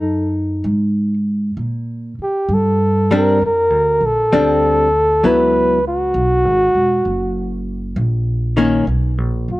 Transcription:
0.00 0.61 F#2 medium
0.00 1.13 D#4 soft
0.00 0.34 A4 medium
0.64 1.53 G#2 medium
1.57 2.14 A#2 medium
2.19 muted upright bass stroke soft
2.23 2.55 G4 medium
2.49 3.38 G2 medium
2.54 3.12 A4 medium
3.11 3.38 G3 medium
3.11 3.38 C4 medium
3.11 3.38 D4 medium
3.16 3.42 A#4 medium
3.41 3.70 F2 medium
3.46 4.07 A#4 medium
3.70 4.00 D2 soft
4.01 4.29 A#1 medium
4.06 5.28 A4 medium
4.33 5.21 D2 medium
4.33 4.87 G3 soft
4.33 4.87 C4 medium
4.33 4.87 D4 medium
5.24 6.12 C#2 medium
5.24 5.78 F#3 soft
5.24 5.78 B3 soft
5.24 5.79 E4 soft
5.24 5.85 B4 medium
5.88 7.64 F#4 medium
6.14 6.45 B1 medium
6.45 6.74 G#1 soft
6.75 7.03 E1 medium
7.05 7.93 F#1 medium
7.96 8.85 A#1 medium
8.57 8.84 D#3 medium
8.57 8.85 A#3 soft
8.57 8.85 C#4 medium
8.87 9.18 B1 medium
9.18 9.48 A#1 soft
9.48 9.59 F#1 medium
9.48 9.59 F#4 medium

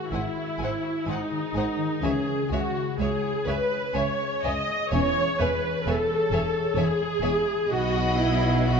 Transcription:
0.00 2.06 G#2 soft
0.00 1.29 D#3 soft
0.00 1.06 G#3 soft
0.00 0.11 F#4 medium
0.00 0.34 F#4 soft
0.11 0.19 G#1 medium
0.11 0.20 G#2 medium
0.11 1.06 E4 medium
0.11 0.58 C5 soft
0.11 0.21 C5 soft
0.11 0.22 F#5 soft
0.11 0.19 G#5 soft
0.35 0.82 F#4 soft
0.59 0.67 G#1 soft
0.59 0.67 G#2 soft
0.59 2.06 C5 soft
0.59 0.67 G#5 soft
0.63 0.71 C5 soft
0.63 0.71 F#5 soft
0.83 2.06 F#4 soft
1.06 1.14 G#1 soft
1.06 1.14 G#2 medium
1.06 1.52 G#3 soft
1.06 2.02 D#4 medium
1.06 1.17 C5 soft
1.06 1.17 F#5 soft
1.06 1.14 G#5 soft
1.31 1.76 D#3 soft
1.53 1.63 G#1 soft
1.53 1.62 G#2 soft
1.53 2.51 G#3 soft
1.53 1.63 C5 soft
1.53 1.64 F#5 soft
1.53 1.62 G#5 soft
1.78 2.06 D#3 soft
2.01 2.11 C#2 medium
2.01 4.96 C#3 medium
2.01 2.39 E3 medium
2.01 2.39 C#4 medium
2.01 2.51 G#4 medium
2.01 2.11 C#5 soft
2.01 2.11 E5 soft
2.01 2.11 G#5 medium
2.27 4.18 C#4 soft
2.49 2.59 C#2 medium
2.49 2.60 C#2 medium
2.49 3.94 G#3 soft
2.49 2.99 F#4 medium
2.49 2.60 C#5 soft
2.49 2.60 E5 soft
2.49 2.57 G#5 soft
2.75 3.22 E4 soft
2.99 3.07 C#2 medium
2.99 3.45 G#4 medium
2.99 3.45 C#5 soft
2.99 3.09 C#5 soft
2.99 3.07 E5 soft
2.99 3.07 G#5 soft
3.23 3.69 E4 soft
3.45 3.54 C#2 soft
3.45 3.55 C#2 soft
3.45 3.95 B4 medium
3.45 5.62 C#5 soft
3.45 3.56 C#5 soft
3.45 3.55 E5 soft
3.45 3.53 G#5 soft
3.71 5.39 E4 soft
3.93 4.02 C#2 medium
3.93 4.04 C#2 medium
3.93 4.43 G#3 soft
3.93 4.44 C#5 medium
3.93 4.03 C#5 soft
3.93 4.03 E5 soft
3.93 4.01 G#5 medium
4.19 4.68 C#4 soft
4.43 4.52 C#2 medium
4.43 4.53 C#2 soft
4.43 5.15 G#3 soft
4.43 4.52 C#5 soft
4.43 4.92 D#5 medium
4.43 4.52 E5 soft
4.43 4.52 G#5 soft
4.69 7.74 C#4 soft
4.90 5.01 E1 medium
4.90 4.99 E2 medium
4.90 5.28 E3 medium
4.90 7.74 E3 medium
4.90 5.29 C#4 medium
4.90 4.98 C#5 medium
4.90 5.39 C#5 medium
4.90 4.99 E5 soft
4.90 5.00 G#5 medium
5.16 6.99 G#3 soft
5.39 5.48 E1 medium
5.39 5.47 E2 soft
5.39 6.76 E4 soft
5.39 5.87 B4 medium
5.39 5.48 C#5 soft
5.39 5.48 E5 soft
5.39 5.49 G#5 soft
5.64 6.09 C#5 soft
5.86 5.94 E1 medium
5.86 5.95 E2 medium
5.86 6.32 G#4 soft
5.86 6.78 A4 medium
5.86 5.95 C#5 soft
5.86 5.95 E5 soft
5.86 5.95 G#5 soft
6.10 6.55 C#5 soft
6.32 6.40 E1 medium
6.32 6.40 E2 medium
6.32 7.75 G#4 medium
6.32 6.41 C#5 soft
6.32 6.40 E5 soft
6.32 6.40 G#5 soft
6.56 7.74 C#5 medium
6.76 6.84 E1 medium
6.76 6.86 E2 medium
6.76 7.23 E4 soft
6.76 7.71 G#4 medium
6.76 6.84 C#5 soft
6.76 6.85 E5 medium
6.76 6.85 G#5 medium
7.01 7.46 G#3 soft
7.22 7.31 E1 medium
7.22 7.30 E2 medium
7.22 7.74 E4 soft
7.22 7.30 C#5 soft
7.22 7.30 E5 soft
7.22 7.34 G#5 soft
7.47 7.74 G#3 soft
7.68 8.79 B1 medium
7.68 8.79 B2 medium
7.68 8.79 F#3 medium
7.68 8.79 D#4 medium
7.68 8.19 F#4 medium
7.68 8.62 D#5 medium
7.68 8.62 F#5 medium
7.68 8.63 B5 medium
7.94 8.79 F#3 soft
8.18 8.79 B3 soft
8.18 8.66 E4 medium
8.43 8.79 F#4 soft
8.66 8.79 F#4 medium
8.66 8.79 D#5 medium
8.66 8.79 F#5 medium
8.66 8.79 B5 medium

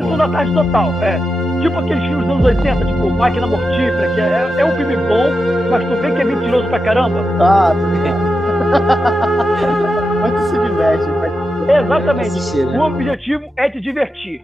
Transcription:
0.00 13.14 F2 medium
0.00 13.14 F3 medium
0.00 13.14 F5 medium
2.39 impact medium
3.49 3.58 C#5 medium
3.56 4.77 C5 loud
4.75 6.17 A#4 loud
6.15 6.25 C5 medium
6.23 6.34 A#4 medium
6.32 6.42 G#4 medium
6.41 6.50 A#4 medium
7.07 12.93 G#4 loud

